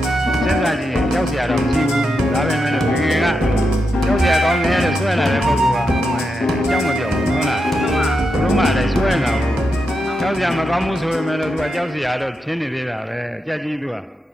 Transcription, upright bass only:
X:1
M:4/4
L:1/8
Q:1/4=195
K:Fm
V:1 name="Upright bass" clef=bass
C,,3 F,,3 B,,,2- | B,,,3 B,,3 =A,,2- | =A,,3 =E,,2 =A,,, _A,,,2- | A,,,3 E,,3 G,,2- |
G,,3 C,,3 F,,2- | F,,3 F,,3 F,,2- | F,,3 =D,,2 A,,, G,,,2 | G,,,3 D,,3 C,,2 |
z3 C,,3 B,,,2 | z3 F,,3 C,,2 | z3 G,,3 C,,2 |]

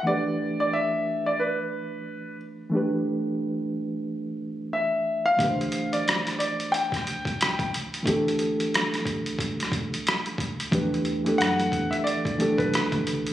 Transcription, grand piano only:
X:1
M:4/4
L:1/16
Q:"Swing 16ths" 1/4=90
K:Em
V:1 name="Grand piano"
d3 d e3 d B6 z2 | z12 e3 =f- | =f3 d3 d2 g6 z2 | z16 |
z4 f3 e d3 B3 z2 |]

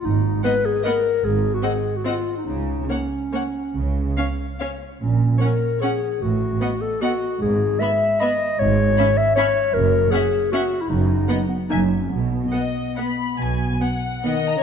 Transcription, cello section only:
X:1
M:3/4
L:1/8
Q:1/4=148
K:F#
V:1 name="Cello section" clef=bass
G,,2 z4 | G,,2 z4 | C,2 z4 | C,2 z4 |
[K:B] A,,2 z4 | =A,,2 z4 | G,,2 z4 | G,,2 z4 |
F,,2 z4 | F,,2 z2 F,,2 | B,,2 z4 | B,,2 z4 |]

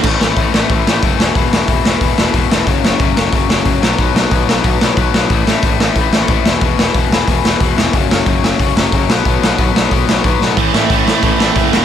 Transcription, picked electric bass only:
X:1
M:4/4
L:1/8
Q:1/4=182
K:A
V:1 name="Picked electric bass" clef=bass
A,,, A,,, A,,, A,,, A,,, A,,, F,,, E,,, | E,,, E,,, E,,, E,,, E,,, E,,, E,,, E,,, | F,,, F,,, F,,, F,,, F,,, F,,, F,,, B,,, | B,,, B,,, B,,, B,,, B,,, B,,, B,,, B,,, |
A,,, A,,, A,,, A,,, A,,, A,,, A,,, E,,, | E,,, E,,, E,,, E,,, E,,, E,,, E,,, E,,, | F,,, F,,, F,,, F,,, F,,, F,,, F,,, B,,, | B,,, B,,, B,,, B,,, B,,, B,,, B,,, B,,, |
A,,, A,,, A,,, A,,, A,,, A,,, F,,, E,,, |]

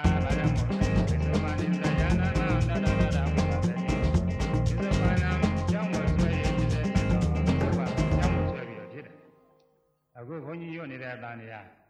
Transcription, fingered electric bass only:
X:1
M:4/4
L:1/16
Q:"Swing 16ths" 1/4=117
K:Fm
V:1 name="Fingered electric bass" clef=bass
F,,,2 z B,,,2 z A,,,2 E,,2 F,,,2 z3 E,, | F,,,2 z B,,,2 z A,,,2 E,,2 F,,,2 z3 E,, | F,,,2 z B,,,2 z A,,,2 E,,2 F,,,2 z3 E,, | F,,,2 z B,,,2 z A,,,2 E,,2 F,,,2 z3 E,, |
F,,,2 z12 z2 |]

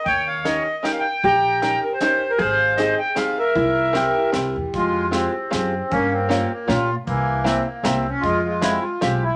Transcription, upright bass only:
X:1
M:3/4
L:1/8
Q:"Swing" 1/4=154
K:Ebmix
V:1 name="Upright bass" clef=bass
E,,4 z2 | B,,,4 z2 | A,,,4 z2 | C,,4 C,, =E,, |
[K:Fm] F,,4 _G,,2 | G,,4 B,,2 | C,,4 C,,2 | F,,4 =B,,,2 |]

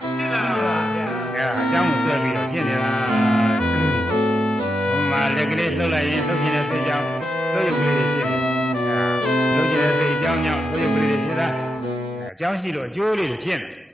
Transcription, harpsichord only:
X:1
M:3/4
L:1/8
Q:1/4=117
K:C
V:1 name="Harpsichord"
[CE]6 | [CE]6 | [A,CF]4 [CD^F]2 | [B,DG]6 |
[K:Am] [B,FA]6 | [B,E^G]6 | [A,EA]2 [B,FA]2 [B,DE]2 | [A,CE]6 |]
V:2 name="Harpsichord" clef=bass
C,2 A,,2 B,,2 | _B,,2 C,2 B,,2 | A,,2 F,,2 A,,2 | G,,2 A,,2 F,,2 |
[K:Am] D,2 C,2 E,2 | D,2 C,2 B,,2 | C,2 D,2 E,,2 | A,,2 C,2 B,,2 |]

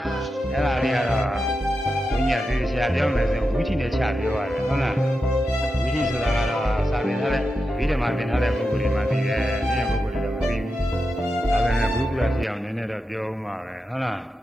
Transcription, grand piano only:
X:1
M:4/4
L:1/16
Q:1/4=116
K:C
V:1 name="Grand piano"
[CGBe]3 z [CGBg]2 [CGBg]2 [CGBg]3 [CGBe]3 [CGBe]2 | [CFAe]3 z [CFAe]2 [CFAe]2 [CFAe]3 [CFAd]3 [CGBe]2- | [CGBe]3 z [CGBe]2 [CGBg]2 [CGBe]3 [CGBg]3 [CGBe]2 | [DGcf]3 z [DGcd]2 [DGcg]2 [DGce]3 [DGcf]3 [DGce]2 |
[CGB_e=e]3 z [CGBe]2 [CGBe]2 [CGBg]3 [CGBe]3 [CGBe]2 | [CFAe]3 z [CFAB]2 [CFAd]2 [CFAe]3 [CFAe]3 [CGBe]2 |]
V:2 name="Grand piano" clef=bass
G,,6 z8 z2 | C,6 z8 G,,2- | G,,4 z12 | [G,,D,]6 z8 z2 |
G,,6 z8 z2 | C,6 z8 G,,2 |]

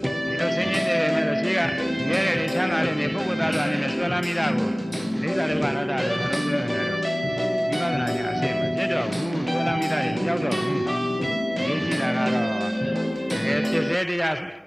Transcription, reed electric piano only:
X:1
M:4/4
L:1/8
Q:"Swing 16ths" 1/4=86
K:Ador
V:1 name="Reed electric piano"
[CEGB]3 [CEGB]2 [CEGc]2 [CEGd] | [CEGc]3 [CEGB]2 [CEGB]2 [CEGd] | [DFGB]3 [DFGB]2 [DFGB]2 [DFGe] | [DFGB]3 [DEGB]2 [G,DFB]2 [DGef] |
[CEGB]3 [CEGc]2 [CEGA]2 [CEGd] |]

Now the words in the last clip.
ဒီလိုဆင်းရဲနေတယ်မဲ့လို့ရှိကမြဲတယ်နေချမ်းသာတယ်နေပုဂ္ဂိုလ်သားတော်အနေနဲ့ဆွဲလာမိတာကိုအိစ္ဆဒုက္ခအနာတ္တလို့နှလုံးသွင်းနေတယ်လို့ဝိပဿနာညာအစစ်မဖြစ်တော့ဘူးဆွဲလာမိတာတွေမကြောက်တော့ဘူးရေးကြည့်တာကတော့တကယ်ဖြစ်စေတရား